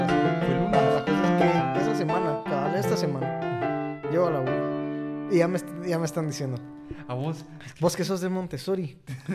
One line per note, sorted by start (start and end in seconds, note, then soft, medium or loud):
0.09 0.24 D3 loud
0.09 0.29 F4 loud
0.09 0.71 F5 medium
0.25 0.41 E3 loud
0.41 0.61 F3 medium
0.41 0.62 A#3 medium
0.73 0.94 A3 loud
0.73 0.94 C4 medium
0.73 1.38 F5 loud
1.07 1.23 G3 loud
1.07 1.28 D4 medium
1.24 1.40 F3 loud
1.40 1.57 E3 loud
1.40 1.62 E4 medium
1.40 1.48 G5 medium
1.48 1.55 A5 medium
1.55 1.75 C3 medium
1.55 2.08 G5 medium
1.75 1.97 D3 medium
1.75 1.97 F4 medium
2.09 2.32 A3 medium
2.09 2.32 E4 medium
2.09 3.58 A5 medium
2.46 2.69 G3 medium
2.46 2.64 F4 medium
2.65 2.84 G4 medium
2.84 3.08 F3 medium
2.84 3.08 A4 medium
3.21 3.47 E3 medium
3.21 3.42 G4 medium
3.42 3.62 F4 medium
3.61 3.88 D3 medium
3.61 3.88 G4 medium
3.61 4.45 E5 medium
4.03 4.31 C#3 medium
4.03 4.25 A4 medium
4.25 4.47 F4 medium
4.46 7.58 D3 medium
4.46 7.61 A3 medium
4.46 7.61 D4 medium
4.46 7.58 F#4 medium
4.46 7.58 D5 medium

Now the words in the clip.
razón. Fue el lunes. Baja, la cosa es que esa semana, cabal, esta semana, Ajá. llego a la U. Y ya me, ya me están diciendo, A vos. vos que sos de Montessori,